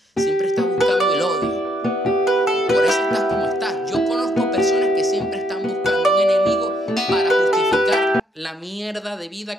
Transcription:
0.16 steel-string acoustic guitar E2 G4
0.57 steel-string acoustic guitar B3
0.78 steel-string acoustic guitar E2, mandolin B4
1.00 mandolin D5
1.42 steel-string acoustic guitar E2 E4
1.84 steel-string acoustic guitar B3
2.05 steel-string acoustic guitar E2 G4
2.27 mandolin B4
2.47 mandolin A4
2.68 steel-string acoustic guitar E2 G4, mandolin B4
2.88 mandolin E4 G4
3.10 steel-string acoustic guitar B3
3.31 steel-string acoustic guitar E2
3.94 steel-string acoustic guitar E2 E4
4.36 steel-string acoustic guitar B3
4.57 steel-string acoustic guitar E2 G4
5.20 steel-string acoustic guitar E2 G4
5.64 steel-string acoustic guitar B3
5.84 steel-string acoustic guitar E2, mandolin B4
6.05 mandolin D5
6.46 steel-string acoustic guitar E2 E4
6.88 steel-string acoustic guitar A3
6.96 steel-string acoustic guitar B3
7.08 steel-string acoustic guitar E2 G4
7.30 mandolin B4
7.53 mandolin A4
7.72 steel-string acoustic guitar E2 G4, mandolin B4
7.92 mandolin E4 G4
8.14 steel-string acoustic guitar B3

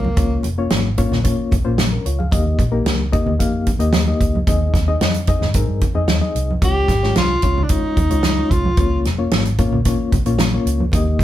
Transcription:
Already playing: fingered electric bass C2, tenor saxophone A#3
0.05 high conga
0.17 fingered electric bass C#2, reed electric piano A#3 C#4 F4 C#5, kick, closed hi-hat, muted conga
0.43 fingered electric bass F1, closed hi-hat, muted conga
0.58 reed electric piano A#3 C#4 F4 C#5
0.70 fingered electric bass G#1, snare, closed hi-hat, high conga
0.98 reed electric piano A#3 C#4 F4 C#5, kick, closed hi-hat
1.12 fingered electric bass A#1, snare, low conga
1.24 reed electric piano A#3 C#4 F4 C#5, kick, closed hi-hat, muted conga
1.51 fingered electric bass C2, kick, closed hi-hat, muted conga
1.64 fingered electric bass A#1, reed electric piano A#3 C#4 F4 C5
1.78 snare, closed hi-hat, high conga
1.92 reed electric piano C#4 A#4
2.06 fingered electric bass C#2, reed electric piano F4 C#5, closed hi-hat
2.19 reed electric piano G#4 F5, high conga
2.31 fingered electric bass D#2, reed electric piano A#3 D#4 G4 D#5, kick, closed hi-hat, muted conga
2.59 fingered electric bass A#1, kick, closed hi-hat, muted conga
2.71 reed electric piano A#3 D#4 G4 A#4
2.85 fingered electric bass C#2, snare, closed hi-hat, high conga
3.12 reed electric piano A#3 D#4 G4 D#5, kick, closed hi-hat
3.26 fingered electric bass D#2, low conga
3.39 fingered electric bass F2, reed electric piano A#3 D#4 G4 F5, kick, closed hi-hat, muted conga
3.67 kick, closed hi-hat, muted conga
3.78 fingered electric bass D#2, reed electric piano A#3 D#4 G4 D#5, closed hi-hat
3.93 snare, closed hi-hat, high conga
4.07 reed electric piano A#3 D#4 G4 D#5
4.20 fingered electric bass C#2, kick, closed hi-hat
4.35 high conga
4.47 fingered electric bass D#2, reed electric piano C4 D#4 G#4 D#5, kick, closed hi-hat, muted conga
4.74 fingered electric bass D#2, kick, snare, closed hi-hat, muted conga
4.88 reed electric piano C4 D#4 G#4 D#5
5.00 fingered electric bass F2, snare, closed hi-hat, high conga
5.14 closed hi-hat
5.27 reed electric piano C4 D#4 G#4 D#5, kick, closed hi-hat
5.41 fingered electric bass G2, snare, low conga
5.54 fingered electric bass G#2, reed electric piano C4 D#4 G#4 A#4, kick, closed hi-hat, muted conga
5.68 fingered electric bass G2
5.81 kick, closed hi-hat, muted conga
5.95 fingered electric bass F2, reed electric piano C4 D#4 G#4 D#5
6.08 fingered electric bass D#2, snare, closed hi-hat, high conga
6.21 reed electric piano C4 D#4 G#4 D#5
6.35 fingered electric bass C2, closed hi-hat
6.51 high conga
6.62 fingered electric bass C#2, reed electric piano G#3 C#4 F4 C#5, tenor saxophone G4, kick, closed hi-hat, muted conga
6.88 fingered electric bass G#1, kick, snare, closed hi-hat, muted conga
7.03 reed electric piano G#3 C#4 F4 C#5, snare
7.15 fingered electric bass C2, tenor saxophone F4, snare, closed hi-hat, high conga
7.42 fingered electric bass C#2, reed electric piano G#3 C#4 F4 C#5, kick, closed hi-hat
7.58 low conga
7.63 tenor saxophone D4
7.69 reed electric piano G#3 C#4 F4 C#5, tenor saxophone D#4, kick, closed hi-hat
7.97 fingered electric bass D#2, kick, closed hi-hat, muted conga
8.10 fingered electric bass C#2, reed electric piano G#3 C#4 F4 C#5, closed hi-hat
8.23 snare, closed hi-hat, high conga
8.38 reed electric piano G#3 C#4 F4 C#5
8.51 fingered electric bass C2, tenor saxophone F4, kick, closed hi-hat
8.65 high conga
8.77 fingered electric bass C#2, reed electric piano A#3 C#4 F4 C#5, kick, closed hi-hat, muted conga
9.04 fingered electric bass F1, snare, closed hi-hat, muted conga
9.18 reed electric piano A#3 C#4 F4 C#5
9.31 fingered electric bass G#1, snare, closed hi-hat, high conga
9.45 closed hi-hat
9.58 reed electric piano A#3 C#4 F4 C#5, kick, closed hi-hat
9.72 fingered electric bass A#1, low conga
9.85 reed electric piano A#3 C#4 F4 C#5, kick, closed hi-hat
10.12 fingered electric bass C2, kick, closed hi-hat, muted conga
10.25 fingered electric bass A#1, reed electric piano A#3 C#4 F4 C#5, closed hi-hat
10.39 snare, closed hi-hat, high conga
10.54 reed electric piano A#3 C#4 F4 C#5
10.65 fingered electric bass C#2, closed hi-hat
10.80 high conga
10.92 fingered electric bass D#2, reed electric piano A#3 D#4 G4 D#5, kick, closed hi-hat, muted conga
11.19 fingered electric bass A#1, kick, muted conga

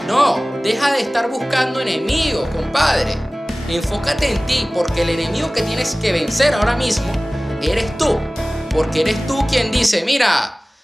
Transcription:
0.00 steel-string acoustic guitar F2 C3 F3 A3 C4 F4
0.16 steel-string acoustic guitar F3 A3 C4 F4
0.34 steel-string acoustic guitar C3 G3 C4 E4 G4 C5
0.52 steel-string acoustic guitar C4 E4 G4 C5
1.04 steel-string acoustic guitar C4 E4 G4 C5
1.39 steel-string acoustic guitar C3 G3 C4 E4 G4 C5
1.56 steel-string acoustic guitar C4 E4 G4 C5
1.73 steel-string acoustic guitar C4 E4 G4 C5
1.92 steel-string acoustic guitar C4 E4 G4 C5
2.09 fingered electric bass D1, steel-string acoustic guitar D2 A2 D3 A3 E4, kick, open hi-hat
2.44 fingered electric bass D1, steel-string acoustic guitar A2 D3 A3 E4
2.62 steel-string acoustic guitar D3 A3 E4
2.79 fingered electric bass D1, steel-string acoustic guitar D2 A2 D3 A3 E4, open hi-hat
2.96 steel-string acoustic guitar D3 A3 E4
3.15 muted steel-string acoustic guitar stroke
3.31 steel-string acoustic guitar D3 A3 E4
3.49 fingered electric bass D1, snare, open hi-hat
3.83 fingered electric bass D1, steel-string acoustic guitar A2 D3 A3 E4, kick
4.18 fingered electric bass D1, steel-string acoustic guitar D2 A2 D3 A3 E4, kick, open hi-hat
4.36 steel-string acoustic guitar D3 A3 E4, kick
4.53 steel-string acoustic guitar A2 D3 A3 E4
4.71 steel-string acoustic guitar D3 A3 E4
4.88 fingered electric bass A1, steel-string acoustic guitar A2 E3 A3 C#4 E4 A4, kick, open hi-hat
5.22 fingered electric bass A1, steel-string acoustic guitar A3 C#4 E4 A4
5.40 steel-string acoustic guitar A3 C#4 E4 A4
5.58 fingered electric bass A1, steel-string acoustic guitar A2 E3 A3 C#4 E4 A4, open hi-hat
5.75 steel-string acoustic guitar A3 C#4 E4 A4
5.92 fingered electric bass A1, muted steel-string acoustic guitar stroke
6.10 steel-string acoustic guitar A3 C#4 E4 A4
6.27 fingered electric bass A1, snare, open hi-hat
6.62 fingered electric bass A1, steel-string acoustic guitar A3 C#4 E4 A4, kick
6.96 fingered electric bass A1, steel-string acoustic guitar A2 E3 A3 C#4 E4 A4, kick, open hi-hat
7.14 steel-string acoustic guitar A3 C#4 E4 A4, kick
7.31 fingered electric bass C#2, steel-string acoustic guitar A3 C#4 E4 A4
7.49 steel-string acoustic guitar A3 C#4 E4 A4
7.66 fingered electric bass D1, steel-string acoustic guitar D2 A2 D3 A3 E4, kick, open hi-hat
8.01 fingered electric bass D1, steel-string acoustic guitar A2 D3 A3 E4
8.19 steel-string acoustic guitar D3 A3 E4
8.36 fingered electric bass D1, steel-string acoustic guitar D2 A2 D3 A3 E4, open hi-hat
8.54 steel-string acoustic guitar D3 A3 E4
8.70 fingered electric bass A1, steel-string acoustic guitar A2 E3 A3 C4 E4 A4, kick
8.88 steel-string acoustic guitar A3 C4 E4 A4
9.05 fingered electric bass A1, snare, open hi-hat
9.40 fingered electric bass A1, steel-string acoustic guitar A3 C4 E4 A4, kick
9.74 fingered electric bass G1, steel-string acoustic guitar A2 E3 A3 C4 E4 A4, kick, open hi-hat

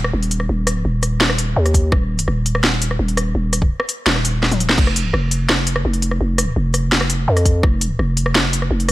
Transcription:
Already playing: 808-style bass D#1
0.04 cross-stick
0.14 808-style bass D#1
0.23 closed hi-hat
0.31 closed hi-hat
0.40 cross-stick
0.49 808-style bass D#1
0.67 cross-stick, closed hi-hat
0.85 808-style bass D#1
1.03 cross-stick, closed hi-hat
1.21 snare
1.30 cross-stick
1.38 closed hi-hat
1.56 808-style bass D#2
1.66 cross-stick, closed hi-hat
1.74 kick, closed hi-hat
1.92 808-style bass D#1, kick, cross-stick
2.19 closed hi-hat
2.28 808-style bass D#1, cross-stick
2.46 closed hi-hat
2.55 cross-stick
2.64 snare
2.82 closed hi-hat
2.91 cross-stick
2.99 808-style bass D#1
3.08 closed hi-hat
3.17 cross-stick, closed hi-hat
3.35 808-style bass D#1
3.53 cross-stick, closed hi-hat
3.62 kick
3.80 cross-stick
3.89 closed hi-hat
4.06 808-style bass D#1, snare
4.16 cross-stick
4.25 closed hi-hat
4.43 snare
4.52 closed hi-hat, high tom
4.60 closed hi-hat
4.69 snare
4.78 808-style bass F1, kick, crash
4.87 cross-stick
4.96 closed hi-hat
5.14 808-style bass F1, cross-stick
5.31 closed hi-hat
5.49 cross-stick, snare
5.67 closed hi-hat
5.76 cross-stick
5.85 808-style bass F1
5.93 closed hi-hat
6.02 closed hi-hat
6.11 cross-stick
6.21 808-style bass F1
6.38 cross-stick, closed hi-hat
6.56 808-style bass F1
6.74 cross-stick, closed hi-hat
6.92 snare
7.01 cross-stick
7.10 closed hi-hat
7.28 808-style bass F2
7.37 cross-stick, closed hi-hat
7.45 kick, closed hi-hat
7.63 808-style bass F1, kick, cross-stick
7.81 closed hi-hat
7.99 808-style bass F1, cross-stick
8.17 closed hi-hat
8.26 cross-stick
8.35 snare
8.53 closed hi-hat
8.62 cross-stick
8.71 808-style bass F1
8.80 closed hi-hat
8.89 cross-stick, closed hi-hat

